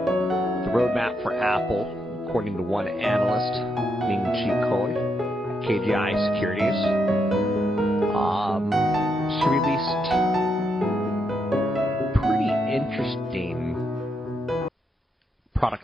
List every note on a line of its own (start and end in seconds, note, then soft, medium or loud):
0.07 0.78 F#3 medium
0.07 0.31 C#5 medium
0.20 0.39 C#4 soft
0.30 0.51 A4 soft
0.30 0.67 F#5 medium
0.43 0.63 E4 soft
0.54 0.74 C#4 soft
0.67 0.80 E4 soft
0.67 0.79 E5 medium
0.79 0.91 B3 soft
0.79 1.29 D#5 medium
0.92 1.12 B3 soft
1.05 1.25 A4 soft
1.18 1.37 F#4 soft
1.30 1.50 B3 soft
1.30 1.42 D#5 medium
1.41 1.55 F#4 soft
1.41 1.54 F#5 medium
1.54 2.28 E3 soft
1.54 2.29 E5 medium
1.68 1.88 B3 soft
1.80 2.00 G#4 soft
1.92 2.12 E4 soft
2.06 2.25 B3 soft
2.18 2.37 E4 soft
2.28 3.02 E3 soft
2.28 2.79 B4 medium
2.42 2.62 B3 soft
2.55 2.75 G#4 soft
2.68 2.88 E4 soft
2.79 3.00 B3 soft
2.79 3.04 C#5 medium
2.93 3.05 E4 soft
3.04 3.52 B2 medium
3.04 3.73 D#4 soft
3.04 3.73 F#4 soft
3.04 3.28 D#5 medium
3.28 3.75 B3 soft
3.28 3.76 F#5 medium
3.53 3.76 B2 soft
3.77 4.25 A#2 soft
3.77 4.45 E4 soft
3.77 4.45 F#4 soft
3.77 4.01 G#5 medium
4.01 4.48 A#3 soft
4.01 4.25 F#5 medium
4.25 4.49 A#2 soft
4.25 4.49 E5 medium
4.49 4.95 B2 medium
4.49 5.88 D#4 soft
4.49 5.88 F#4 soft
4.49 4.97 D#5 medium
4.73 5.19 B3 soft
4.96 5.43 B2 soft
4.96 5.20 C#5 medium
5.19 5.66 B3 soft
5.19 5.67 G#4 medium
5.44 5.90 B2 soft
5.67 5.90 B3 soft
5.67 5.90 A#4 medium
5.89 6.36 G#2 medium
5.89 6.57 D#4 soft
5.89 6.57 G#4 soft
5.89 6.13 B4 medium
6.13 6.60 G#3 soft
6.13 6.61 D#5 medium
6.37 6.60 G#2 soft
6.59 7.07 G2 medium
6.59 7.28 C#4 soft
6.59 7.28 D#4 soft
6.59 6.84 E5 loud
6.84 7.31 G3 medium
6.84 7.08 D#5 medium
7.08 7.32 G2 medium
7.08 7.32 C#5 medium
7.31 7.78 G#2 medium
7.31 8.69 B3 soft
7.31 8.69 D#4 soft
7.31 7.79 B4 medium
7.56 8.01 G#3 medium
7.78 8.25 G#2 medium
7.78 8.02 A#4 medium
8.02 8.47 G#3 medium
8.02 8.25 G#4 medium
8.26 8.72 G#2 medium
8.49 8.72 G#3 medium
8.72 9.17 D#3 medium
8.72 9.38 B3 soft
8.72 9.38 F#4 soft
8.72 8.96 F#5 loud
8.94 9.41 D#4 medium
8.94 9.41 A5 medium
9.19 9.41 D#3 medium
9.41 9.87 E3 medium
9.41 10.08 B3 soft
9.41 9.63 E4 soft
9.41 9.65 B5 loud
9.64 10.10 E4 medium
9.64 9.88 A5 medium
9.87 10.11 E3 medium
9.87 10.11 G#5 medium
10.11 10.57 F#3 medium
10.11 10.77 B3 soft
10.11 10.78 D#4 soft
10.11 10.34 F#5 loud
10.34 10.80 F#4 soft
10.34 10.81 A5 medium
10.58 10.81 F#3 medium
10.81 11.29 G#2 medium
10.81 11.48 B3 soft
10.81 11.48 E4 soft
10.81 11.28 G#4 medium
11.06 11.51 G#3 medium
11.29 11.52 G#2 medium
11.29 11.53 B4 medium
11.52 11.99 C#3 medium
11.52 11.75 C#4 soft
11.52 12.21 E4 soft
11.52 11.76 C#5 medium
11.75 12.22 C#4 soft
11.75 12.24 E5 medium
12.00 12.23 C#3 soft
12.23 12.73 A2 soft
12.23 12.95 C#4 soft
12.23 12.95 E4 soft
12.23 12.48 F#5 medium
12.48 12.98 A3 soft
12.48 12.99 E5 medium
12.74 12.98 A2 soft
12.98 13.48 B2 medium
12.98 13.23 B3 soft
12.98 13.71 E4 soft
12.98 14.25 B4 medium
13.24 13.73 B3 soft
13.50 13.73 B2 soft
13.74 14.24 B2 medium
13.74 13.98 B3 soft
13.74 14.45 D#4 soft
14.00 14.48 B3 soft
14.25 14.49 B2 soft
14.48 14.61 E3 medium
14.48 14.69 B4 medium
14.61 14.69 D#3 medium